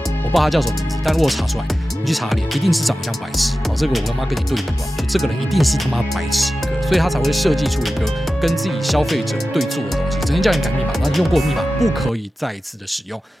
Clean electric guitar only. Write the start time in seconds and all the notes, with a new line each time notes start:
4.99 C#3
5.19 E3
5.40 C#3
5.60 G#3
5.81 C#3
6.01 C#4
6.22 C#3
6.43 C#5
6.63 C3
6.84 D#3
7.04 C3
7.25 G#3
7.45 C3
7.66 C4
7.86 C3
8.07 C5
8.27 C#3
8.48 E3
8.69 C#3
8.89 A3
9.10 C#3
9.30 C#4
9.51 C#3
9.71 C#5
9.92 F#3
10.12 G#3
10.33 F#3
10.53 A3
10.74 F#3
10.95 C#4
11.15 F#3
11.36 F#4
11.56 C#3
11.77 E3
11.97 C#3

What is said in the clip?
我不知道他叫什么名字，但如果查出来，你去查脸，一定是长得像白痴。好，这个我他妈跟你对赌了，就这个人一定是他妈白痴一个，所以他才会设计出一个跟自己消费者对坐的东西，整天叫你改密码，然后你用过密码不可以再一次的使用。